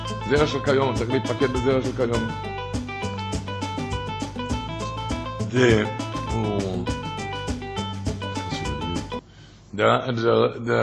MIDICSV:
0, 0, Header, 1, 7, 480
1, 0, Start_track
1, 0, Key_signature, 1, "major"
1, 0, Tempo, 592300
1, 1743, Time_signature, 4, 2, 24, 8
1, 7448, End_track
2, 0, Start_track
2, 0, Title_t, "Clean electric guitar"
2, 0, Program_c, 0, 27
2, 41, Note_on_c, 0, 72, 84
2, 162, Note_off_c, 0, 72, 0
2, 172, Note_on_c, 0, 69, 77
2, 279, Note_off_c, 0, 69, 0
2, 283, Note_on_c, 0, 64, 80
2, 403, Note_off_c, 0, 64, 0
2, 414, Note_on_c, 0, 72, 75
2, 525, Note_off_c, 0, 72, 0
2, 664, Note_on_c, 0, 64, 79
2, 770, Note_off_c, 0, 64, 0
2, 892, Note_on_c, 0, 69, 69
2, 1003, Note_off_c, 0, 69, 0
2, 1009, Note_on_c, 0, 64, 75
2, 1126, Note_off_c, 0, 64, 0
2, 1136, Note_on_c, 0, 72, 78
2, 1246, Note_off_c, 0, 72, 0
2, 1251, Note_on_c, 0, 69, 82
2, 1367, Note_off_c, 0, 69, 0
2, 1739, Note_on_c, 0, 71, 93
2, 1851, Note_off_c, 0, 71, 0
2, 1855, Note_on_c, 0, 69, 74
2, 1965, Note_off_c, 0, 69, 0
2, 1975, Note_on_c, 0, 67, 82
2, 2089, Note_off_c, 0, 67, 0
2, 2091, Note_on_c, 0, 71, 74
2, 2202, Note_off_c, 0, 71, 0
2, 2338, Note_on_c, 0, 67, 74
2, 2446, Note_off_c, 0, 67, 0
2, 2447, Note_on_c, 0, 71, 80
2, 2565, Note_off_c, 0, 71, 0
2, 2576, Note_on_c, 0, 69, 81
2, 2685, Note_off_c, 0, 69, 0
2, 2820, Note_on_c, 0, 71, 70
2, 2927, Note_off_c, 0, 71, 0
2, 2931, Note_on_c, 0, 69, 85
2, 3046, Note_off_c, 0, 69, 0
2, 3066, Note_on_c, 0, 67, 71
2, 3171, Note_off_c, 0, 67, 0
2, 3182, Note_on_c, 0, 71, 87
2, 3293, Note_off_c, 0, 71, 0
2, 3313, Note_on_c, 0, 69, 79
2, 3414, Note_off_c, 0, 69, 0
2, 3560, Note_on_c, 0, 71, 79
2, 3658, Note_off_c, 0, 71, 0
2, 3675, Note_on_c, 0, 69, 93
2, 3780, Note_off_c, 0, 69, 0
2, 3798, Note_on_c, 0, 64, 75
2, 3897, Note_off_c, 0, 64, 0
2, 3907, Note_on_c, 0, 72, 84
2, 4015, Note_off_c, 0, 72, 0
2, 4032, Note_on_c, 0, 69, 79
2, 4134, Note_off_c, 0, 69, 0
2, 4146, Note_on_c, 0, 64, 82
2, 4255, Note_off_c, 0, 64, 0
2, 4261, Note_on_c, 0, 72, 76
2, 4368, Note_off_c, 0, 72, 0
2, 4509, Note_on_c, 0, 64, 76
2, 4612, Note_off_c, 0, 64, 0
2, 4740, Note_on_c, 0, 69, 66
2, 4847, Note_off_c, 0, 69, 0
2, 4858, Note_on_c, 0, 64, 80
2, 4970, Note_off_c, 0, 64, 0
2, 4973, Note_on_c, 0, 72, 78
2, 5081, Note_off_c, 0, 72, 0
2, 5084, Note_on_c, 0, 69, 84
2, 5203, Note_off_c, 0, 69, 0
2, 5217, Note_on_c, 0, 64, 77
2, 5326, Note_off_c, 0, 64, 0
2, 5567, Note_on_c, 0, 71, 103
2, 5685, Note_off_c, 0, 71, 0
2, 5699, Note_on_c, 0, 69, 78
2, 5807, Note_off_c, 0, 69, 0
2, 5823, Note_on_c, 0, 67, 84
2, 5934, Note_off_c, 0, 67, 0
2, 5938, Note_on_c, 0, 71, 84
2, 6047, Note_off_c, 0, 71, 0
2, 6174, Note_on_c, 0, 67, 74
2, 6284, Note_off_c, 0, 67, 0
2, 6292, Note_on_c, 0, 69, 87
2, 6408, Note_off_c, 0, 69, 0
2, 6659, Note_on_c, 0, 71, 74
2, 6767, Note_off_c, 0, 71, 0
2, 6771, Note_on_c, 0, 69, 80
2, 6887, Note_off_c, 0, 69, 0
2, 6899, Note_on_c, 0, 67, 76
2, 7008, Note_off_c, 0, 67, 0
2, 7010, Note_on_c, 0, 71, 88
2, 7127, Note_off_c, 0, 71, 0
2, 7141, Note_on_c, 0, 69, 80
2, 7249, Note_off_c, 0, 69, 0
2, 7389, Note_on_c, 0, 71, 80
2, 7448, Note_off_c, 0, 71, 0
2, 7448, End_track
3, 0, Start_track
3, 0, Title_t, "Nylon-string guitar"
3, 0, Program_c, 1, 24
3, 79, Note_on_c, 1, 57, 77
3, 210, Note_off_c, 1, 57, 0
3, 323, Note_on_c, 1, 59, 85
3, 453, Note_off_c, 1, 59, 0
3, 561, Note_on_c, 1, 57, 80
3, 691, Note_off_c, 1, 57, 0
3, 790, Note_on_c, 1, 57, 86
3, 858, Note_off_c, 1, 57, 0
3, 905, Note_on_c, 1, 64, 73
3, 1041, Note_off_c, 1, 64, 0
3, 1148, Note_on_c, 1, 59, 70
3, 1283, Note_off_c, 1, 59, 0
3, 1381, Note_on_c, 1, 57, 74
3, 1517, Note_off_c, 1, 57, 0
3, 1623, Note_on_c, 1, 59, 75
3, 1689, Note_off_c, 1, 59, 0
3, 1739, Note_on_c, 1, 62, 93
3, 1875, Note_off_c, 1, 62, 0
3, 1980, Note_on_c, 1, 57, 73
3, 2116, Note_off_c, 1, 57, 0
3, 2217, Note_on_c, 1, 59, 86
3, 2353, Note_off_c, 1, 59, 0
3, 2452, Note_on_c, 1, 57, 84
3, 2590, Note_off_c, 1, 57, 0
3, 2694, Note_on_c, 1, 57, 87
3, 2765, Note_off_c, 1, 57, 0
3, 2818, Note_on_c, 1, 62, 74
3, 2955, Note_off_c, 1, 62, 0
3, 3062, Note_on_c, 1, 59, 70
3, 3198, Note_off_c, 1, 59, 0
3, 3299, Note_on_c, 1, 57, 75
3, 3436, Note_off_c, 1, 57, 0
3, 3529, Note_on_c, 1, 59, 74
3, 3599, Note_off_c, 1, 59, 0
3, 3645, Note_on_c, 1, 59, 90
3, 3785, Note_off_c, 1, 59, 0
3, 3890, Note_on_c, 1, 57, 83
3, 4029, Note_off_c, 1, 57, 0
3, 4141, Note_on_c, 1, 59, 84
3, 4276, Note_off_c, 1, 59, 0
3, 4372, Note_on_c, 1, 57, 80
3, 4510, Note_off_c, 1, 57, 0
3, 4609, Note_on_c, 1, 57, 88
3, 4682, Note_off_c, 1, 57, 0
3, 4740, Note_on_c, 1, 60, 80
3, 4877, Note_off_c, 1, 60, 0
3, 4978, Note_on_c, 1, 59, 68
3, 5116, Note_off_c, 1, 59, 0
3, 5220, Note_on_c, 1, 57, 77
3, 5357, Note_off_c, 1, 57, 0
3, 5460, Note_on_c, 1, 59, 75
3, 5527, Note_off_c, 1, 59, 0
3, 5569, Note_on_c, 1, 59, 93
3, 5708, Note_off_c, 1, 59, 0
3, 5814, Note_on_c, 1, 57, 77
3, 5952, Note_off_c, 1, 57, 0
3, 6060, Note_on_c, 1, 59, 94
3, 6196, Note_off_c, 1, 59, 0
3, 6302, Note_on_c, 1, 57, 87
3, 6437, Note_off_c, 1, 57, 0
3, 6547, Note_on_c, 1, 57, 93
3, 6616, Note_off_c, 1, 57, 0
3, 6670, Note_on_c, 1, 62, 80
3, 6805, Note_off_c, 1, 62, 0
3, 7147, Note_on_c, 1, 57, 76
3, 7283, Note_off_c, 1, 57, 0
3, 7401, Note_on_c, 1, 59, 73
3, 7448, Note_off_c, 1, 59, 0
3, 7448, End_track
4, 0, Start_track
4, 0, Title_t, "Fingered electric bass"
4, 0, Program_c, 2, 33
4, 0, Note_on_c, 2, 33, 102
4, 510, Note_off_c, 2, 33, 0
4, 529, Note_on_c, 2, 45, 91
4, 1107, Note_off_c, 2, 45, 0
4, 1138, Note_on_c, 2, 33, 87
4, 1706, Note_off_c, 2, 33, 0
4, 1737, Note_on_c, 2, 31, 97
4, 2427, Note_off_c, 2, 31, 0
4, 2465, Note_on_c, 2, 43, 92
4, 3034, Note_off_c, 2, 43, 0
4, 3061, Note_on_c, 2, 31, 92
4, 3628, Note_off_c, 2, 31, 0
4, 3661, Note_on_c, 2, 33, 102
4, 4349, Note_off_c, 2, 33, 0
4, 4377, Note_on_c, 2, 45, 98
4, 4951, Note_off_c, 2, 45, 0
4, 4980, Note_on_c, 2, 33, 89
4, 5548, Note_off_c, 2, 33, 0
4, 5584, Note_on_c, 2, 31, 101
4, 6272, Note_off_c, 2, 31, 0
4, 6301, Note_on_c, 2, 43, 101
4, 6874, Note_off_c, 2, 43, 0
4, 6897, Note_on_c, 2, 31, 93
4, 7448, Note_off_c, 2, 31, 0
4, 7448, End_track
5, 0, Start_track
5, 0, Title_t, "Muted clean electric guitar strokes"
5, 1379, Note_on_c, 9, 29, 72
5, 1460, Note_off_c, 9, 29, 0
5, 7448, End_track
6, 0, Start_track
6, 0, Title_t, "Shekere"
6, 61, Note_on_c, 9, 82, 81
6, 142, Note_off_c, 9, 82, 0
6, 186, Note_on_c, 9, 82, 31
6, 267, Note_off_c, 9, 82, 0
6, 295, Note_on_c, 9, 82, 95
6, 376, Note_off_c, 9, 82, 0
6, 419, Note_on_c, 9, 82, 31
6, 500, Note_off_c, 9, 82, 0
6, 539, Note_on_c, 9, 82, 74
6, 620, Note_off_c, 9, 82, 0
6, 661, Note_on_c, 9, 82, 30
6, 742, Note_off_c, 9, 82, 0
6, 778, Note_on_c, 9, 82, 95
6, 859, Note_off_c, 9, 82, 0
6, 910, Note_on_c, 9, 82, 28
6, 991, Note_off_c, 9, 82, 0
6, 1024, Note_on_c, 9, 82, 83
6, 1105, Note_off_c, 9, 82, 0
6, 1152, Note_on_c, 9, 82, 29
6, 1233, Note_off_c, 9, 82, 0
6, 1264, Note_on_c, 9, 82, 94
6, 1345, Note_off_c, 9, 82, 0
6, 1388, Note_on_c, 9, 82, 29
6, 1469, Note_off_c, 9, 82, 0
6, 1494, Note_on_c, 9, 82, 72
6, 1575, Note_off_c, 9, 82, 0
6, 1625, Note_on_c, 9, 82, 28
6, 1706, Note_off_c, 9, 82, 0
6, 1729, Note_on_c, 9, 82, 102
6, 1810, Note_off_c, 9, 82, 0
6, 1856, Note_on_c, 9, 82, 26
6, 1937, Note_off_c, 9, 82, 0
6, 2220, Note_on_c, 9, 82, 89
6, 2301, Note_off_c, 9, 82, 0
6, 2460, Note_on_c, 9, 82, 72
6, 2541, Note_off_c, 9, 82, 0
6, 2587, Note_on_c, 9, 82, 28
6, 2668, Note_off_c, 9, 82, 0
6, 2696, Note_on_c, 9, 82, 97
6, 2777, Note_off_c, 9, 82, 0
6, 2933, Note_on_c, 9, 82, 73
6, 3014, Note_off_c, 9, 82, 0
6, 3052, Note_on_c, 9, 82, 27
6, 3133, Note_off_c, 9, 82, 0
6, 3168, Note_on_c, 9, 82, 89
6, 3249, Note_off_c, 9, 82, 0
6, 3292, Note_on_c, 9, 82, 27
6, 3373, Note_off_c, 9, 82, 0
6, 3406, Note_on_c, 9, 82, 68
6, 3487, Note_off_c, 9, 82, 0
6, 3643, Note_on_c, 9, 82, 98
6, 3724, Note_off_c, 9, 82, 0
6, 3887, Note_on_c, 9, 82, 75
6, 3968, Note_off_c, 9, 82, 0
6, 4128, Note_on_c, 9, 82, 84
6, 4209, Note_off_c, 9, 82, 0
6, 4377, Note_on_c, 9, 82, 69
6, 4458, Note_off_c, 9, 82, 0
6, 4504, Note_on_c, 9, 82, 27
6, 4585, Note_off_c, 9, 82, 0
6, 4616, Note_on_c, 9, 82, 93
6, 4697, Note_off_c, 9, 82, 0
6, 4746, Note_on_c, 9, 82, 27
6, 4827, Note_off_c, 9, 82, 0
6, 4858, Note_on_c, 9, 82, 70
6, 4939, Note_off_c, 9, 82, 0
6, 4985, Note_on_c, 9, 82, 28
6, 5066, Note_off_c, 9, 82, 0
6, 5105, Note_on_c, 9, 82, 96
6, 5186, Note_off_c, 9, 82, 0
6, 5224, Note_on_c, 9, 82, 27
6, 5305, Note_off_c, 9, 82, 0
6, 5350, Note_on_c, 9, 82, 67
6, 5431, Note_off_c, 9, 82, 0
6, 5591, Note_on_c, 9, 82, 88
6, 5672, Note_off_c, 9, 82, 0
6, 5710, Note_on_c, 9, 82, 26
6, 5791, Note_off_c, 9, 82, 0
6, 5824, Note_on_c, 9, 82, 69
6, 5905, Note_off_c, 9, 82, 0
6, 6059, Note_on_c, 9, 82, 92
6, 6140, Note_off_c, 9, 82, 0
6, 6300, Note_on_c, 9, 82, 72
6, 6381, Note_off_c, 9, 82, 0
6, 6424, Note_on_c, 9, 82, 29
6, 6505, Note_off_c, 9, 82, 0
6, 6531, Note_on_c, 9, 82, 90
6, 6612, Note_off_c, 9, 82, 0
6, 6660, Note_on_c, 9, 82, 29
6, 6741, Note_off_c, 9, 82, 0
6, 6768, Note_on_c, 9, 82, 76
6, 6849, Note_off_c, 9, 82, 0
6, 6892, Note_on_c, 9, 82, 30
6, 6973, Note_off_c, 9, 82, 0
6, 7010, Note_on_c, 9, 82, 97
6, 7091, Note_off_c, 9, 82, 0
6, 7141, Note_on_c, 9, 82, 30
6, 7222, Note_off_c, 9, 82, 0
6, 7257, Note_on_c, 9, 82, 76
6, 7338, Note_off_c, 9, 82, 0
6, 7448, End_track
7, 0, Start_track
7, 0, Title_t, "Drums"
7, 301, Note_on_c, 9, 38, 70
7, 302, Note_on_c, 9, 36, 90
7, 382, Note_off_c, 9, 38, 0
7, 383, Note_off_c, 9, 36, 0
7, 775, Note_on_c, 9, 38, 75
7, 780, Note_on_c, 9, 36, 94
7, 856, Note_off_c, 9, 38, 0
7, 861, Note_off_c, 9, 36, 0
7, 1011, Note_on_c, 9, 38, 77
7, 1092, Note_off_c, 9, 38, 0
7, 1139, Note_on_c, 9, 38, 72
7, 1220, Note_off_c, 9, 38, 0
7, 1257, Note_on_c, 9, 36, 91
7, 1338, Note_off_c, 9, 36, 0
7, 1494, Note_on_c, 9, 38, 74
7, 1575, Note_off_c, 9, 38, 0
7, 1740, Note_on_c, 9, 36, 94
7, 1740, Note_on_c, 9, 38, 79
7, 1821, Note_off_c, 9, 36, 0
7, 1821, Note_off_c, 9, 38, 0
7, 1862, Note_on_c, 9, 63, 74
7, 1869, Note_on_c, 9, 38, 27
7, 1943, Note_off_c, 9, 63, 0
7, 1950, Note_off_c, 9, 38, 0
7, 2221, Note_on_c, 9, 36, 94
7, 2224, Note_on_c, 9, 38, 67
7, 2302, Note_off_c, 9, 36, 0
7, 2306, Note_off_c, 9, 38, 0
7, 2457, Note_on_c, 9, 64, 71
7, 2538, Note_off_c, 9, 64, 0
7, 2700, Note_on_c, 9, 36, 97
7, 2700, Note_on_c, 9, 38, 69
7, 2703, Note_on_c, 9, 63, 66
7, 2781, Note_off_c, 9, 36, 0
7, 2781, Note_off_c, 9, 38, 0
7, 2784, Note_off_c, 9, 63, 0
7, 2936, Note_on_c, 9, 38, 75
7, 3017, Note_off_c, 9, 38, 0
7, 3060, Note_on_c, 9, 38, 73
7, 3067, Note_on_c, 9, 63, 65
7, 3141, Note_off_c, 9, 38, 0
7, 3148, Note_off_c, 9, 63, 0
7, 3177, Note_on_c, 9, 36, 94
7, 3187, Note_on_c, 9, 64, 65
7, 3259, Note_off_c, 9, 36, 0
7, 3268, Note_off_c, 9, 64, 0
7, 3307, Note_on_c, 9, 63, 67
7, 3388, Note_off_c, 9, 63, 0
7, 3419, Note_on_c, 9, 38, 79
7, 3423, Note_on_c, 9, 64, 69
7, 3500, Note_off_c, 9, 38, 0
7, 3504, Note_off_c, 9, 64, 0
7, 3655, Note_on_c, 9, 38, 71
7, 3660, Note_on_c, 9, 36, 95
7, 3736, Note_off_c, 9, 38, 0
7, 3741, Note_off_c, 9, 36, 0
7, 3790, Note_on_c, 9, 63, 66
7, 3871, Note_off_c, 9, 63, 0
7, 3907, Note_on_c, 9, 64, 57
7, 3988, Note_off_c, 9, 64, 0
7, 4022, Note_on_c, 9, 38, 29
7, 4103, Note_off_c, 9, 38, 0
7, 4137, Note_on_c, 9, 38, 67
7, 4142, Note_on_c, 9, 36, 91
7, 4218, Note_off_c, 9, 38, 0
7, 4223, Note_off_c, 9, 36, 0
7, 4378, Note_on_c, 9, 64, 70
7, 4459, Note_off_c, 9, 64, 0
7, 4507, Note_on_c, 9, 38, 27
7, 4588, Note_off_c, 9, 38, 0
7, 4611, Note_on_c, 9, 38, 73
7, 4620, Note_on_c, 9, 36, 99
7, 4620, Note_on_c, 9, 63, 71
7, 4692, Note_off_c, 9, 38, 0
7, 4701, Note_off_c, 9, 36, 0
7, 4701, Note_off_c, 9, 63, 0
7, 4857, Note_on_c, 9, 38, 75
7, 4938, Note_off_c, 9, 38, 0
7, 4983, Note_on_c, 9, 38, 72
7, 4985, Note_on_c, 9, 63, 75
7, 5064, Note_off_c, 9, 38, 0
7, 5066, Note_off_c, 9, 63, 0
7, 5099, Note_on_c, 9, 36, 96
7, 5102, Note_on_c, 9, 64, 76
7, 5180, Note_off_c, 9, 36, 0
7, 5183, Note_off_c, 9, 64, 0
7, 5223, Note_on_c, 9, 63, 77
7, 5304, Note_off_c, 9, 63, 0
7, 5337, Note_on_c, 9, 38, 75
7, 5346, Note_on_c, 9, 64, 84
7, 5418, Note_off_c, 9, 38, 0
7, 5427, Note_off_c, 9, 64, 0
7, 5579, Note_on_c, 9, 38, 76
7, 5582, Note_on_c, 9, 36, 99
7, 5660, Note_off_c, 9, 38, 0
7, 5663, Note_off_c, 9, 36, 0
7, 5708, Note_on_c, 9, 38, 28
7, 5716, Note_on_c, 9, 63, 83
7, 5789, Note_off_c, 9, 38, 0
7, 5797, Note_off_c, 9, 63, 0
7, 5830, Note_on_c, 9, 64, 76
7, 5911, Note_off_c, 9, 64, 0
7, 5950, Note_on_c, 9, 38, 27
7, 6031, Note_off_c, 9, 38, 0
7, 6063, Note_on_c, 9, 36, 92
7, 6068, Note_on_c, 9, 38, 73
7, 6144, Note_off_c, 9, 36, 0
7, 6149, Note_off_c, 9, 38, 0
7, 6308, Note_on_c, 9, 64, 77
7, 6389, Note_off_c, 9, 64, 0
7, 6426, Note_on_c, 9, 38, 28
7, 6507, Note_off_c, 9, 38, 0
7, 6536, Note_on_c, 9, 38, 74
7, 6540, Note_on_c, 9, 36, 90
7, 6544, Note_on_c, 9, 63, 83
7, 6617, Note_off_c, 9, 38, 0
7, 6621, Note_off_c, 9, 36, 0
7, 6625, Note_off_c, 9, 63, 0
7, 6781, Note_on_c, 9, 38, 72
7, 6862, Note_off_c, 9, 38, 0
7, 6901, Note_on_c, 9, 63, 80
7, 6908, Note_on_c, 9, 38, 74
7, 6982, Note_off_c, 9, 63, 0
7, 6989, Note_off_c, 9, 38, 0
7, 7021, Note_on_c, 9, 36, 97
7, 7027, Note_on_c, 9, 64, 74
7, 7102, Note_off_c, 9, 36, 0
7, 7108, Note_off_c, 9, 64, 0
7, 7141, Note_on_c, 9, 63, 74
7, 7222, Note_off_c, 9, 63, 0
7, 7259, Note_on_c, 9, 64, 78
7, 7261, Note_on_c, 9, 38, 77
7, 7340, Note_off_c, 9, 64, 0
7, 7342, Note_off_c, 9, 38, 0
7, 7448, End_track
0, 0, End_of_file